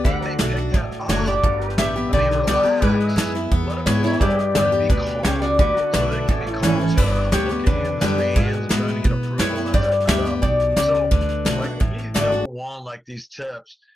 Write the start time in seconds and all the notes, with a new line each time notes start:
0.04 D2 D3 G4 A4 B4 D5 F#5, kick, snare
0.22 F#4, snare
0.30 A4
0.39 B1 D3 A3 D4 F#4, snare, hi-hat pedal
0.57 D4 F#4, snare
0.74 A1 A2, kick, snare
0.91 muted upright bass stroke, snare
1.08 F#1 D3 A3 D4 F#4 C#5, snare, hi-hat pedal
1.26 D4 F#4 G4 D5, snare
1.43 G1 G2 F#4 A4 D5, kick, snare
1.61 G4, snare
1.69 B4, snare
1.77 A1 D3 G3 B3 G4 E5, snare, hi-hat pedal
1.96 B3 G4, snare
2.13 B1 D3 G4 D5, kick, snare
2.31 snare
2.47 C#2 D3 G3 B3 G4 D5, snare, hi-hat pedal
2.64 B3 G4, muted upright bass stroke, snare
2.81 G#2 G#3 E4 G#4 B4 D5, kick, snare
3.00 snare
3.07 E5, snare
3.16 F#2 G#3 B3 E4, snare, hi-hat pedal
3.35 B3 E4, snare
3.52 E2 B3, kick, snare
3.70 snare
3.86 G#2 G#3 B3 E4 C#5, snare, hi-hat pedal
4.03 B3 E4 C#5, snare
4.13 snare
4.20 G2 G4 G#4 B4 D5 E5, kick, snare
4.30 snare
4.39 G4, snare
4.47 D5
4.55 E2 D3 G3 B3 G4 D5, snare, hi-hat pedal
4.72 B3 G4, snare
4.89 D2 B2 D4 B4, kick, snare
5.07 D4 B4, snare
5.23 C#2 C#3 G4 C#5, snare, hi-hat pedal
5.42 F#4 D5, snare
5.59 D2 D3 F#4 G4 B4 D5, kick, snare
5.76 F#4, muted upright bass stroke, snare
5.83 A4
5.93 B1 D3 A3 D4 F#4 B4, snare, hi-hat pedal
6.12 snare
6.28 A1 A2 C#4 F#4 A4 D5, kick, snare
6.47 C#5, snare
6.52 E4
6.63 G#1 E3 A3 C#4 E4 A4, snare, hi-hat pedal
6.79 C#4 E4, snare
6.89 snare
6.97 G1 G2 D4 B4, kick, snare, crash
7.07 snare
7.15 snare
7.32 D2 D3 G3 B3 G4 C#5, snare, hi-hat pedal
7.49 B3 G4, snare
7.66 E2 D3 D4 B4, kick, snare
7.84 snare
8.01 F#2 D3 G3 B3 D4 G4 B4, snare, hi-hat pedal
8.18 B3 G4, snare
8.36 G#2 G#3 B3 F#4, kick, snare
8.53 snare
8.69 A2 G#3 B3 E4, snare, hi-hat pedal
8.88 snare
9.04 B2 B3, kick, snare
9.23 snare
9.38 F#2 G#3 B3 E4 C#5, snare, hi-hat pedal
9.56 B3 E4, snare
9.66 snare
9.74 G2 G4 D5, kick, snare
9.83 snare
9.91 snare
10.00 snare
10.07 D2 D3 G3 B3 G4 E5, snare, hi-hat pedal
10.25 B3 G4, snare
10.42 B1 B2 G4 D5, kick, snare
10.60 snare
10.76 C#2 C#3 G4 D5, snare, hi-hat pedal
10.94 snare
11.11 D2 D3 D4 B4, kick, snare
11.21 snare
11.29 snare
11.45 B1 D3 A3 D4 F#4, snare, hi-hat pedal
11.62 D4 F#4, snare
11.80 A1 A2, kick, snare
11.98 snare
12.14 G#1 D3 A3 D4 F#4 D5, snare, hi-hat pedal
12.32 D4 F#4, snare